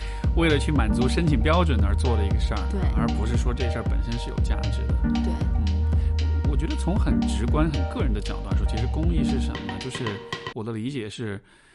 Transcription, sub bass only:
Already playing: G1
0.24 C2
1.01 C2
1.27 D#2
2.31 C2
3.08 C2
3.60 D#2
3.86 G1
4.38 C2
5.15 C2
5.41 D#2
6.45 C2
7.22 C2
7.74 D#2
8.00 G1
8.51 C2
9.29 C2

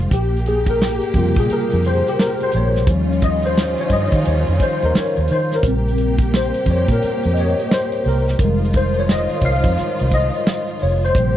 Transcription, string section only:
0.11 A#2 A#3 G4
2.87 D#3 G3 C#4 F4
5.62 A#2 A#3 G4
8.38 D#3 F3 F4
11.13 A#2 A#3 G4

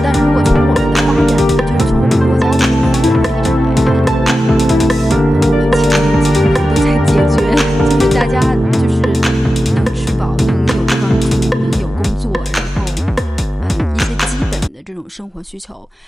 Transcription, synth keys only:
Already playing: D4 G4 D5 G5 A#5
0.14 D4
0.56 D5
0.76 A#5
0.97 D4
1.17 D4
1.38 G4
1.59 G5
1.79 C4
2.21 C5
2.42 A5
2.63 C4
2.83 C4
3.03 E4
3.24 E5
3.45 C4
3.86 C5
4.07 A5
4.28 C4
4.48 C4
4.69 E4
4.90 E5
5.11 D4
5.52 D5
5.73 A#5
5.94 D4
6.14 D4
6.35 G4
6.55 G5
6.77 D4
7.18 D5
7.38 A#5
7.59 D4
7.79 D4
8.00 G4
8.21 G5

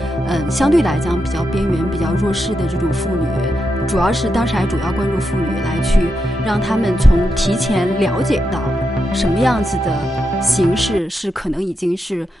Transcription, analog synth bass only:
0.03 C2
0.18 C3
0.33 C3
0.48 C3
0.63 G3
0.78 B2
0.94 C3
1.09 C2
1.24 C2
1.39 C3
1.54 C3
1.69 C3
1.85 G3
2.00 B2
2.15 C3
2.30 C2
2.45 C2
2.60 C3
2.76 C3
2.91 C3
3.06 G3
3.21 B2
3.36 C3
3.51 C2
3.66 C2
3.81 C3
3.97 C3
4.12 C3
4.27 G3
4.42 B2
4.57 C3
4.72 C2
4.88 C2
5.03 C3
5.18 C3
5.33 C3
5.48 G3
5.63 B2
5.79 C3
5.94 C2
6.09 C2
6.24 C3
6.39 C3
6.54 C3
6.70 G3
6.85 B2
7.00 C3
7.15 C2
7.30 C2
7.45 C3
7.60 C3
7.75 C3
7.90 G3
8.06 B2
8.21 C3
8.36 C2
8.51 C2
8.66 C3
8.81 C3
8.96 C3
9.12 G3
9.27 B2
9.42 C3
9.57 C2
9.72 C2
9.88 C3
10.03 C3
10.18 C3
10.33 G3
10.48 B2
10.63 C3
10.78 C2
10.93 C2

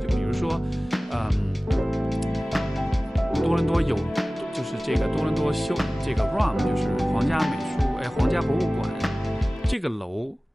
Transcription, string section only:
1.71 C3 G3 A3 E4
3.33 D3 F#3 E4
4.96 C3 E3
6.57 D3 B3 D4
8.20 C3 A3 E4

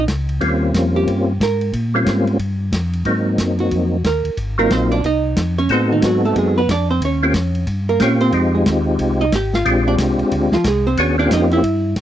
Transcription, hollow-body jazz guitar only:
0.96 G4
1.43 A#4
3.60 F#4
4.07 A#4
4.59 A#3 A#4
4.72 C4 C5
4.92 D4 D5
5.06 D#4 D#5
5.58 C#4 C#5
5.72 C4 C5
5.92 D#3 D#4
6.06 F#3 F#4
6.25 A3 A4
6.38 G#3 G#4
6.58 B3 B4
6.71 D4 D5
6.90 C4 C5
7.05 C#4 C#5
7.89 A#3 A#4
8.02 C#4 C#5
8.21 C4 C5
8.55 G#3 G#4
9.21 D#4 D#5
9.35 G4 G5
9.55 F4 F5
9.87 D4 D5
10.54 F3 F4
10.68 G#3 G#4
10.87 C4 C5
11.00 C#4 C#5
11.19 D4 D5
11.33 D#4 D#5
11.53 E4 E5

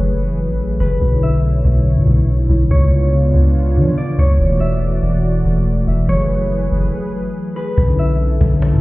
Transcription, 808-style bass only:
Already playing: F#1
0.49 A1
0.80 F#1
1.02 B1
1.65 B1
1.97 B2
2.07 B1
2.49 B1
2.71 C#2
3.34 C#2
3.76 F3
4.19 C#2
4.40 E1
5.03 E1
5.45 E1
5.87 E1
6.09 F#1
6.72 F#1
7.78 B1
8.41 B1
8.73 B2

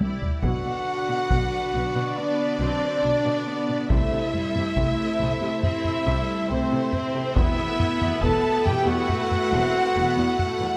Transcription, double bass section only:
0.01 C2
0.44 B1
1.30 B1
1.74 B1
2.60 B1
3.03 B1
3.90 C2
4.77 C2
5.21 C2
6.07 C2
6.50 C2
7.36 E1
8.23 E1
8.67 E1
9.53 E1
9.96 E1

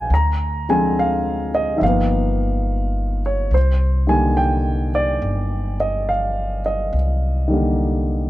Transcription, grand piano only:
Already playing: G3 A#3 D#5 F5 G5 G#5
0.14 A#5
0.69 D3 F3 G#3 C4 G#5
0.99 F5
1.55 D#5
1.77 D#3 F3 E5
1.83 A#3 F5
1.87 B3
3.26 C#5
3.54 C5
4.07 D3 D#3 G3 A#3 G#5
4.37 G5
4.95 D5
5.80 D#5
6.09 F5
6.66 D#5
7.48 D#3 G3 A#3
7.53 D3

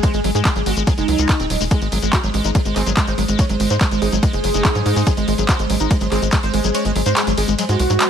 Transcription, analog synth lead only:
0.03 C5
0.14 G#3
0.24 G#3
0.35 G#4
0.45 G#3
0.56 G#3
0.66 F#4
0.77 G#3
0.87 G#3
0.98 D#4
1.71 G#4
1.82 G#3
1.92 G#3
2.03 G#3
2.13 F#4
2.24 G#3
2.34 G#3
2.44 D#4
2.55 G#3
2.65 G#3
2.76 G#4
2.86 G#3
2.97 G#3
3.07 C5
3.18 G#3
3.28 G#3
3.39 C#5
3.49 G#3
3.60 G#3
3.70 C5
3.81 G#3
3.91 G#3
4.02 G#4
4.12 G#3
4.23 G#3
4.33 G#4
5.07 G#4
5.17 G#3
5.28 G#3
5.38 G#3
5.49 F#4
5.59 G#3
5.70 G#3
5.80 D#4
5.91 G#3
6.01 G#3
6.12 G#4
6.22 G#3
6.33 G#3
6.43 C5
6.54 G#3
6.64 G#3
6.75 C#5
6.85 G#3
6.96 G#3
7.06 C5
7.17 G#3
7.27 G#3
7.38 G#4
7.48 G#3
7.59 G#3
7.69 F#4

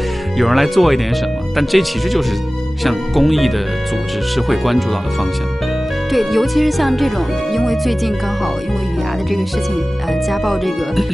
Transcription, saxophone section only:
3.36 B3 C#4 G#4
3.65 C#4 F#4 A#4
4.49 F#4 G#4 B4
4.77 B3 C#4 G#4
5.61 B3 D#4 F#4
5.89 B3 D#4 G#4
6.72 D#4 F#4 A#4
7.00 D#4 F#4 B4

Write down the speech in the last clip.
有人来做一点什么。但这其实就是像公益的组织是会关注到的方向。对，尤其是像这种，因为最近刚好因为雨牙的这个事情，呃，家暴这个